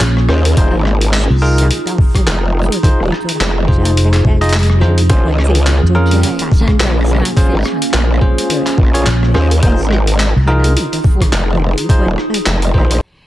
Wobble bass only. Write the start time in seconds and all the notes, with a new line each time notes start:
0.29 D#2
0.57 F1
0.74 G#1
2.27 F1
3.00 D#1
3.40 F1
5.10 A#1
5.27 C#2
6.80 A#1
7.53 G#1
7.93 A#1
8.78 A#1
9.35 D#2
9.63 F1
9.79 G#1
11.32 F1
12.06 D#1
12.46 F1
12.74 A#1